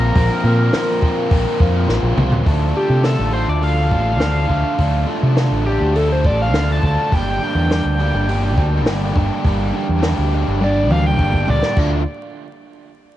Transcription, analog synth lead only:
0.00 1.89 A#4 loud
2.77 3.04 G4 loud
3.06 3.33 A4 loud
3.33 3.47 C5 medium
3.50 3.62 D5 medium
3.64 3.92 F5 medium
3.93 5.05 F5 loud
5.66 5.94 G4 medium
5.96 6.09 A4 medium
6.12 6.25 C5 medium
6.26 6.39 D5 medium
6.42 6.69 F5 medium
6.72 7.12 A5 medium
7.15 8.84 G5 loud
10.64 10.91 D5 medium
10.92 11.04 F5 medium
11.07 11.48 G5 loud
11.50 11.78 D5 loud

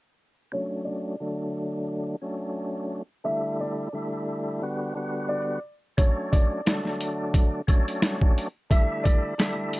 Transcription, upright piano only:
0.53 0.84 C#5 medium
0.85 2.03 D5 medium
3.25 3.56 E5 loud
3.60 5.26 D5 medium
5.29 5.60 D5 medium
5.98 6.29 C#5 loud
6.32 7.50 D5 medium
8.71 9.02 E5 loud
9.04 9.79 D5 medium

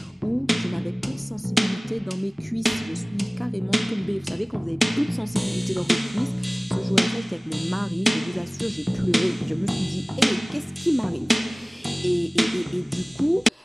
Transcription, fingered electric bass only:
0.00 0.20 F#1 medium
0.22 0.48 F#1 medium
0.49 0.75 A#1 medium
0.76 1.02 B1 medium
1.03 1.42 C#2 medium
1.44 1.70 B1 medium
1.84 2.36 C#2 medium
2.38 2.64 G#1 medium
2.66 2.91 G#1 medium
2.93 3.18 A#1 medium
3.20 3.58 B1 medium
3.60 3.86 B1 medium
4.01 4.52 F#1 medium
4.55 4.80 F#1 medium
4.82 5.07 A#1 medium
5.08 5.34 A#1 medium
5.36 5.74 B1 loud
5.76 6.15 C#2 medium
6.17 6.68 B1 loud
6.71 7.48 B1 loud
7.52 8.29 B1 loud
8.33 8.84 F#1 medium
8.87 9.38 B1 medium
9.41 9.67 F1 loud
9.68 10.07 F#1 loud
10.09 10.47 G#1 medium
10.49 11.01 F#1 medium
11.03 11.80 F#1 medium
11.85 12.62 F#1 loud
12.66 13.19 C#2 medium
13.19 13.49 F#1 medium

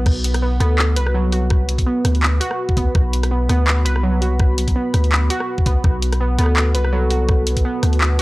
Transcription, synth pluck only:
0.42 0.59 B3 medium
0.60 0.77 B3 loud
0.96 1.14 B4 loud
1.14 1.31 F#3 loud
1.32 1.85 F#4 medium
1.87 2.39 B3 medium
2.40 2.75 F#4 loud
2.77 2.94 B3 medium
3.31 3.48 B3 medium
3.49 3.67 B3 loud
3.85 4.03 B4 loud
4.03 4.20 F#3 loud
4.21 4.74 F#4 medium
4.76 5.28 B3 medium
5.30 5.65 F#4 loud
5.66 5.84 B3 medium
6.20 6.37 B3 medium
6.39 6.56 B3 loud
6.75 6.92 B4 loud
6.93 7.09 F#3 loud
7.11 7.63 F#4 medium
7.65 8.18 B3 medium

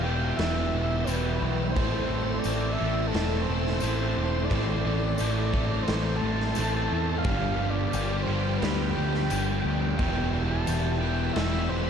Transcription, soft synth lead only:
0.03 0.38 G5 loud
0.37 1.05 E5 loud
1.04 1.57 B4 medium
1.70 2.40 C5 loud
2.39 2.74 D5 loud
2.73 3.08 E5 loud
3.07 3.44 A4 loud
3.42 4.46 C5 loud
4.45 5.82 D5 loud
5.83 6.17 C5 loud
6.16 7.19 A5 loud
7.18 7.71 F5 loud
7.70 8.24 D5 loud
8.23 8.57 C5 loud
8.58 8.91 B4 loud
8.90 9.94 G5 loud
9.94 10.44 G5 loud
10.47 10.96 A5 loud
10.98 11.32 G5 loud
11.33 11.70 E5 loud
11.69 11.90 C5 medium

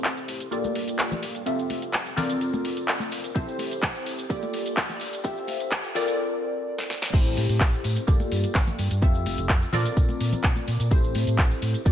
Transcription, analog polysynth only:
0.00 0.47 C4 medium
0.00 0.47 E4 medium
0.00 0.48 G4 medium
0.00 0.48 A4 medium
0.00 0.48 C5 medium
0.51 1.42 A#3 medium
0.51 1.42 F4 medium
0.51 1.42 G4 medium
0.51 1.42 A4 medium
0.51 1.42 D5 medium
1.46 2.12 C4 medium
1.46 2.13 F4 medium
1.46 2.13 G4 medium
1.46 2.13 A4 medium
1.46 2.13 E5 medium
2.16 3.30 C4 medium
2.16 3.31 F4 medium
2.16 3.31 A4 medium
2.16 3.31 A#4 medium
2.16 3.31 D5 loud
3.35 4.25 C4 medium
3.35 4.25 E4 medium
3.35 4.25 G4 medium
3.35 4.26 A4 medium
3.35 4.26 C5 medium
4.29 5.20 A#3 medium
4.29 5.20 F4 medium
4.29 5.20 G4 medium
4.29 5.20 A4 medium
4.29 5.20 D5 medium
5.24 5.90 C4 medium
5.24 5.91 F4 medium
5.24 5.91 G4 medium
5.24 5.91 A4 medium
5.24 5.91 E5 medium
5.95 7.09 C4 loud
5.95 7.09 F4 medium
5.95 7.09 A4 medium
5.95 7.09 A#4 medium
5.95 7.09 D5 loud
7.13 8.03 C4 medium
7.13 8.03 E4 medium
7.13 8.04 G4 medium
7.13 8.04 A4 medium
7.13 8.04 C5 loud
8.07 8.97 A#3 medium
8.07 8.98 F4 medium
8.07 8.98 G4 medium
8.07 8.98 A4 medium
8.07 8.98 D5 medium
9.02 9.68 C4 medium
9.02 9.69 F4 medium
9.02 9.69 G4 medium
9.02 9.69 A4 medium
9.02 9.69 E5 medium
9.72 10.86 C4 loud
9.72 10.87 F4 medium
9.72 10.87 A4 medium
9.72 10.87 A#4 medium
9.72 10.87 D5 loud
10.91 11.81 C4 medium
10.91 11.81 E4 medium
10.91 11.81 G4 medium
10.91 11.82 A4 medium
10.91 11.82 C5 medium
11.85 11.91 A#3 medium
11.85 11.91 F4 medium
11.85 11.91 G4 medium
11.85 11.91 A4 medium
11.85 11.91 D5 medium

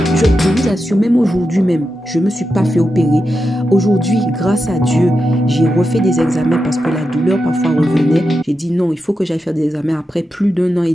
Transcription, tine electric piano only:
0.00 0.68 E3 medium
0.00 0.70 D4 medium
0.00 0.72 G4 medium
2.51 4.79 B2 medium
2.55 4.82 A3 medium
2.60 4.84 D#4 medium
4.81 5.95 B2 medium
4.87 5.98 A3 medium
4.91 6.00 D#4 medium
7.78 8.43 E3 medium
7.83 8.43 D4 medium
7.87 8.43 G4 medium

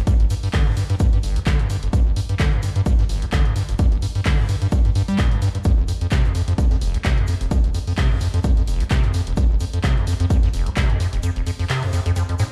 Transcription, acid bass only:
0.07 0.14 G2 medium
0.20 0.26 G1 medium
0.30 0.35 G2 medium
0.43 0.49 G2 medium
0.54 0.68 D3 loud
0.66 0.75 G2 medium
0.77 0.84 G2 medium
0.90 0.95 G2 loud
1.00 1.07 G2 medium
1.13 1.19 G2 medium
1.23 1.38 G1 medium
1.36 1.40 G2 medium
1.46 1.61 D3 loud
1.59 1.68 G2 medium
1.70 1.77 G2 medium
1.83 1.88 G1 medium
1.93 2.00 G2 medium
2.06 2.12 G1 medium
2.16 2.21 G2 medium
2.29 2.35 G2 medium
2.40 2.54 D3 loud
2.53 2.61 G2 medium
2.63 2.70 G2 medium
2.76 2.81 G2 loud
2.86 2.93 G2 medium
2.99 3.05 G2 medium
3.09 3.24 G1 medium
3.22 3.26 G2 medium
3.33 3.47 D3 loud
3.45 3.54 G2 medium
3.56 3.63 G2 medium
3.69 3.74 G1 medium
3.79 3.86 G2 medium
3.92 3.98 G1 medium
4.02 4.07 G2 medium
4.15 4.21 G2 medium
4.26 4.40 D3 loud
4.39 4.47 G2 medium
4.49 4.56 G2 medium
4.62 4.67 G2 loud
4.72 4.79 G2 medium
4.85 4.91 G2 medium
4.95 5.03 G2 loud
5.08 5.20 G3 loud
5.19 5.33 A#2 medium
5.32 5.40 G2 medium
5.42 5.49 G2 loud
5.55 5.58 G2 medium
5.65 5.72 F2 medium
5.78 5.84 F1 medium
5.88 5.93 F2 medium
6.01 6.07 F2 medium
6.12 6.26 C3 loud
6.24 6.33 F2 medium
6.35 6.42 F2 medium
6.48 6.54 F2 loud
6.58 6.65 F2 medium
6.71 6.77 F2 medium
6.81 6.96 F1 medium
6.94 6.98 F2 medium
7.05 7.19 C3 loud
7.18 7.26 F2 medium
7.28 7.35 F2 medium
7.41 7.47 F1 medium
7.51 7.58 F2 medium
7.64 7.70 F1 medium
7.75 7.79 F2 medium
7.87 7.93 F2 medium
7.98 8.12 C3 loud
8.11 8.19 F2 medium
8.21 8.28 F2 medium
8.34 8.40 F2 loud
8.44 8.51 F2 medium
8.57 8.63 F2 medium
8.68 8.82 F1 medium
8.80 8.84 F2 medium
8.91 9.05 C3 loud
9.04 9.12 F2 medium
9.14 9.21 F2 medium
9.27 9.33 F1 medium
9.37 9.44 F2 medium
9.50 9.56 F1 medium
9.61 9.65 F2 medium
9.74 9.79 F2 medium
9.84 9.98 C3 loud
9.97 10.05 F2 medium
10.07 10.14 F2 medium
10.20 10.26 F2 loud
10.30 10.37 F2 medium
10.43 10.49 F2 medium
10.54 10.68 F1 medium
10.66 10.70 F2 medium
10.77 10.91 C3 loud
10.90 10.98 F2 medium
11.00 11.07 F2 medium
11.13 11.19 F1 medium
11.23 11.30 F2 medium
11.36 11.42 F1 medium
11.47 11.51 F2 medium
11.59 11.65 F2 medium
11.70 11.84 C3 loud
11.83 11.91 F2 medium
11.93 12.00 F2 medium
12.06 12.12 F2 loud
12.16 12.23 F2 medium
12.29 12.35 F2 medium
12.39 12.44 G#2 loud

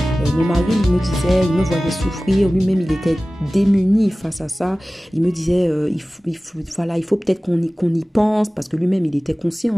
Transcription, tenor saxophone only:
0.00 0.27 D#4 medium
0.26 0.85 B3 medium
0.84 1.70 D4 medium
1.71 1.98 D#4 medium
2.01 2.19 B3 medium
2.89 3.20 F#4 loud
3.18 3.76 E4 medium
5.24 5.53 C#5 loud
5.51 6.10 B4 medium

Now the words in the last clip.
Euh, Mon mari, il me disait, il me voyait souffrir, lui-même, il était démuni face à ça. Il me disait, euh, il, faut, il, voilà, il faut peut-être qu'on y, qu'on y pense, parce que lui-même, il était conscient